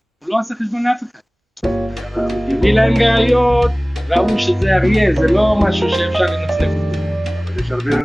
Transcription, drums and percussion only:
1.63 kick, ride
1.96 hi-hat pedal, ride
2.29 hi-hat pedal, ride
2.50 ride
2.63 kick, ride
2.96 hi-hat pedal, ride
3.17 ride
3.29 ride
3.62 kick, ride
3.96 hi-hat pedal, ride
4.16 ride
4.28 hi-hat pedal, ride
4.61 kick, ride
4.83 snare
4.94 hi-hat pedal, ride
5.16 ride
5.28 ride
5.61 kick, ride
5.94 hi-hat pedal, ride
6.15 ride
6.27 hi-hat pedal, ride
6.49 ride
6.60 kick, ride
6.94 ride
7.26 hi-hat pedal, ride
7.47 ride
7.58 kick, ride
7.80 ride
7.91 hi-hat pedal, ride

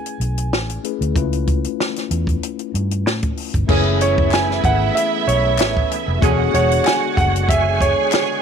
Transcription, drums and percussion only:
0.06 closed hi-hat
0.21 closed hi-hat
0.38 closed hi-hat
0.53 snare
0.70 closed hi-hat
0.84 closed hi-hat
1.02 closed hi-hat
1.16 kick, closed hi-hat
1.33 closed hi-hat
1.47 kick, closed hi-hat
1.64 closed hi-hat
1.80 snare
1.96 snare, closed hi-hat
2.11 closed hi-hat
2.27 kick, closed hi-hat
2.43 closed hi-hat
2.59 closed hi-hat
2.75 closed hi-hat
2.91 closed hi-hat
3.07 snare
3.23 kick, closed hi-hat
3.37 open hi-hat
3.54 kick, closed hi-hat
3.69 kick, crash
4.01 closed hi-hat
4.18 kick
4.31 snare, clap, closed hi-hat
4.51 snare
4.64 kick, closed hi-hat
4.97 closed hi-hat
5.29 closed hi-hat
5.59 snare, clap, closed hi-hat
5.77 kick
5.91 closed hi-hat
6.22 kick, closed hi-hat
6.54 closed hi-hat
6.72 closed hi-hat
6.85 snare, clap, closed hi-hat
7.17 kick, closed hi-hat
7.36 closed hi-hat
7.49 kick, closed hi-hat
7.81 kick, closed hi-hat
8.12 snare, clap, closed hi-hat

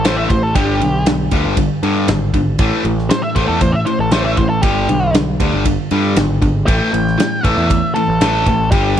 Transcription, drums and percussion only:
0.05 snare, ride
0.30 kick, ride
0.55 kick, ride
0.81 ride
1.06 snare, ride
1.31 kick, ride
1.57 kick, ride
1.83 ride
2.08 snare, ride
2.34 kick, ride
2.59 kick, ride
2.85 ride
2.98 snare
3.10 snare, ride
3.36 kick, ride
3.61 kick, ride
3.87 ride
4.11 snare, ride
4.37 kick, ride
4.63 kick, ride
4.89 ride
5.14 snare, ride
5.40 kick, ride
5.65 kick, ride
5.91 ride
6.16 snare, ride
6.42 kick, ride
6.68 kick, ride
6.94 ride
7.07 snare
7.20 snare, ride
7.44 kick, ride
7.70 kick, ride
7.96 ride
8.21 snare, ride
8.46 kick, ride
8.72 kick, ride

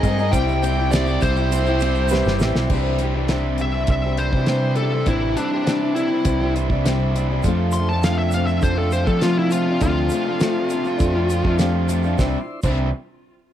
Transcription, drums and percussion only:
0.03 kick, ride, shaker
0.19 shaker
0.33 kick, ride, shaker
0.48 shaker
0.63 ride, shaker
0.92 snare, ride, shaker
1.07 shaker
1.21 kick, ride, shaker
1.36 shaker
1.52 ride, shaker
1.66 shaker
1.80 ride, shaker
1.95 shaker
2.09 shaker
2.13 snare
2.24 snare, shaker
2.39 snare, shaker
2.56 snare
2.70 kick, crash
2.99 closed hi-hat
3.28 snare, closed hi-hat
3.58 closed hi-hat
3.87 kick, closed hi-hat
4.17 closed hi-hat
4.33 kick
4.46 snare, closed hi-hat
4.75 closed hi-hat
5.06 kick, closed hi-hat
5.37 closed hi-hat
5.67 snare, closed hi-hat
5.96 closed hi-hat
6.25 kick, closed hi-hat
6.56 closed hi-hat
6.70 kick
6.86 snare, closed hi-hat
7.16 closed hi-hat
7.43 kick, closed hi-hat, shaker
7.72 closed hi-hat, shaker
8.03 snare, closed hi-hat, shaker
8.31 closed hi-hat, shaker
8.47 shaker
8.62 kick, closed hi-hat, shaker
8.91 closed hi-hat, shaker
9.06 kick, shaker
9.21 snare, closed hi-hat, shaker
9.51 closed hi-hat, shaker
9.81 kick, closed hi-hat, shaker
10.09 closed hi-hat, shaker
10.40 snare, closed hi-hat, shaker
10.70 closed hi-hat, shaker
10.84 shaker
10.99 kick, closed hi-hat, shaker
11.30 closed hi-hat, shaker
11.45 kick
11.59 snare, closed hi-hat, shaker
11.89 closed hi-hat, shaker
12.03 shaker
12.19 kick, snare, shaker
12.62 kick, crash, shaker

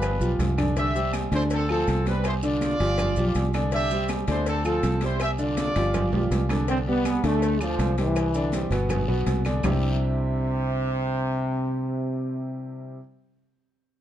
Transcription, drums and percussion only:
0.02 cowbell, low agogo, long guiro, claves, maracas
0.21 maracas
0.39 cowbell, low conga, low timbale, low agogo, short guiro, maracas
0.58 cowbell, low conga, low agogo, short guiro, claves, maracas
0.76 cowbell, high conga, low agogo, long guiro, maracas
0.96 high conga, maracas
1.13 cowbell, high conga, low agogo, short guiro, claves, maracas
1.32 cowbell, high conga, low agogo, short guiro, maracas
1.50 cowbell, high conga, long guiro, maracas
1.69 high conga, low agogo, claves
1.87 cowbell, high conga, low agogo, short guiro, maracas
2.06 cowbell, high conga, short guiro, maracas
2.24 cowbell, high conga, low agogo, long guiro, claves, maracas
2.43 maracas
2.61 cowbell, high conga, low agogo, short guiro, maracas
2.80 cowbell, high conga, low agogo, short guiro, maracas
2.98 cowbell, high conga, low conga, low agogo, long guiro, claves, maracas
3.16 high conga, low conga, maracas
3.35 cowbell, high conga, low agogo, short guiro, maracas
3.53 cowbell, high conga, low agogo, short guiro, claves, maracas
3.72 cowbell, high conga, low agogo, long guiro, maracas
3.91 high conga, maracas
4.08 cowbell, high conga, low agogo, short guiro, claves, maracas
4.27 cowbell, high conga, low agogo, short guiro, maracas
4.46 cowbell, high conga, long guiro, maracas
4.65 high conga, low agogo, claves, maracas
4.83 cowbell, high conga, low agogo, short guiro, maracas
5.01 cowbell, high conga, short guiro, maracas
5.20 cowbell, high conga, low agogo, long guiro, claves, maracas
5.38 high conga, maracas
5.57 cowbell, high conga, low agogo, short guiro, maracas
5.76 cowbell, high conga, high timbale, low agogo, short guiro, maracas
5.94 cowbell, high conga, low conga, high timbale, low agogo, long guiro, claves, maracas
6.13 high conga, low conga, low timbale
6.31 cowbell, high conga, low timbale, low agogo, short guiro, maracas
6.49 cowbell, high conga, low timbale, low agogo, short guiro, claves, maracas
6.68 cowbell, high conga, low agogo, long guiro, maracas
6.87 high conga
7.05 cowbell, high conga, low agogo, short guiro, claves, maracas
7.24 cowbell, high conga, low agogo, short guiro, maracas
7.42 cowbell, high conga, long guiro, maracas
7.61 high conga, low agogo, claves, maracas
7.79 cowbell, high conga, low timbale, low agogo, short guiro, maracas
7.98 cowbell, high conga, short guiro, maracas
8.16 cowbell, high conga, low agogo, long guiro, claves, maracas
8.34 high conga, maracas
8.52 cowbell, high conga, low agogo, short guiro, maracas
8.71 cowbell, high conga, low agogo, short guiro, maracas
8.89 cowbell, high conga, low conga, low agogo, long guiro, claves, maracas
9.08 high conga
9.26 cowbell, high conga, low timbale, low agogo, short guiro, maracas
9.45 cowbell, high conga, low agogo, short guiro, claves, maracas
9.63 low bongo, low conga, low timbale, long guiro, claves, maracas

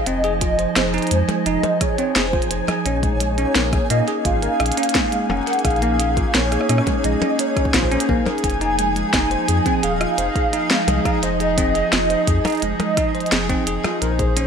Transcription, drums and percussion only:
0.06 closed hi-hat
0.24 closed hi-hat
0.41 kick, closed hi-hat
0.59 closed hi-hat
0.76 cross-stick, snare, closed hi-hat
0.94 closed hi-hat
0.98 closed hi-hat
1.02 closed hi-hat
1.07 closed hi-hat
1.11 closed hi-hat
1.29 closed hi-hat, percussion blips
1.46 closed hi-hat
1.63 closed hi-hat, percussion blips
1.81 kick, cross-stick, closed hi-hat
1.98 closed hi-hat
2.16 snare, closed hi-hat
2.33 kick
2.42 closed hi-hat
2.51 closed hi-hat
2.68 cross-stick, closed hi-hat, percussion blips
2.86 closed hi-hat
3.03 kick, closed hi-hat
3.20 closed hi-hat
3.38 closed hi-hat
3.55 snare, closed hi-hat
3.73 kick, cross-stick, closed hi-hat
3.90 closed hi-hat
4.08 closed hi-hat
4.25 kick, closed hi-hat
4.42 closed hi-hat
4.60 cross-stick, closed hi-hat
4.66 closed hi-hat
4.72 closed hi-hat
4.77 closed hi-hat
4.83 closed hi-hat
4.89 closed hi-hat
4.95 kick, snare, closed hi-hat
5.12 closed hi-hat
5.30 percussion blips
5.47 closed hi-hat
5.53 closed hi-hat
5.59 closed hi-hat
5.65 kick, cross-stick, closed hi-hat
5.70 closed hi-hat
5.76 closed hi-hat
5.82 closed hi-hat
6.00 closed hi-hat
6.17 kick, closed hi-hat
6.35 snare, closed hi-hat
6.52 cross-stick, closed hi-hat
6.61 cross-stick
6.69 cross-stick, closed hi-hat
6.78 cross-stick
6.87 kick, closed hi-hat, percussion blips
7.04 closed hi-hat
7.22 closed hi-hat, percussion blips
7.39 closed hi-hat
7.57 kick, cross-stick, closed hi-hat
7.65 kick
7.74 kick, snare, closed hi-hat
7.83 kick
7.92 closed hi-hat
8.00 closed hi-hat
8.09 kick
8.26 closed hi-hat, percussion blips
8.38 closed hi-hat
8.44 kick, closed hi-hat
8.50 closed hi-hat
8.61 closed hi-hat
8.79 closed hi-hat
8.96 closed hi-hat
9.13 kick, cross-stick, snare, closed hi-hat
9.31 closed hi-hat
9.48 closed hi-hat
9.66 kick, closed hi-hat
9.83 closed hi-hat
10.01 cross-stick, closed hi-hat
10.18 closed hi-hat
10.36 kick, closed hi-hat
10.53 closed hi-hat
10.71 snare, closed hi-hat
10.88 closed hi-hat, percussion blips
11.05 kick, cross-stick, closed hi-hat
11.23 closed hi-hat
11.40 closed hi-hat
11.58 kick, closed hi-hat
11.75 closed hi-hat
11.93 cross-stick, snare, closed hi-hat
12.10 closed hi-hat
12.27 kick, closed hi-hat
12.45 closed hi-hat, percussion blips
12.47 closed hi-hat
12.50 closed hi-hat
12.52 closed hi-hat
12.55 closed hi-hat
12.57 closed hi-hat
12.60 closed hi-hat
12.62 closed hi-hat
12.80 closed hi-hat, percussion blips
12.97 kick, cross-stick, closed hi-hat
13.15 closed hi-hat
13.20 closed hi-hat
13.26 closed hi-hat
13.32 snare, closed hi-hat
13.49 kick, closed hi-hat
13.67 closed hi-hat
13.84 cross-stick, closed hi-hat, percussion blips
14.02 closed hi-hat
14.19 kick, closed hi-hat
14.37 closed hi-hat

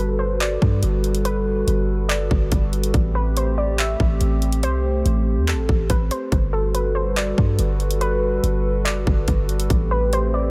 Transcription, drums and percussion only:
0.40 clap, closed hi-hat
0.62 kick
0.83 closed hi-hat
1.04 closed hi-hat
1.15 closed hi-hat
1.25 closed hi-hat
1.68 closed hi-hat
2.10 clap, closed hi-hat
2.31 kick
2.52 kick, closed hi-hat
2.73 closed hi-hat
2.83 closed hi-hat
2.94 kick, closed hi-hat
3.37 closed hi-hat
3.78 clap, closed hi-hat
4.00 kick
4.21 closed hi-hat
4.42 closed hi-hat
4.52 closed hi-hat
4.63 closed hi-hat
5.06 closed hi-hat
5.48 clap, closed hi-hat
5.69 kick
5.90 kick, closed hi-hat
6.11 closed hi-hat
6.32 kick, closed hi-hat
6.75 closed hi-hat
7.16 clap, closed hi-hat
7.38 kick
7.59 closed hi-hat
7.80 closed hi-hat
7.91 closed hi-hat
8.01 closed hi-hat
8.44 closed hi-hat
8.86 clap, closed hi-hat
9.07 kick
9.28 kick, closed hi-hat
9.49 closed hi-hat
9.60 closed hi-hat
9.70 kick, closed hi-hat
10.13 closed hi-hat

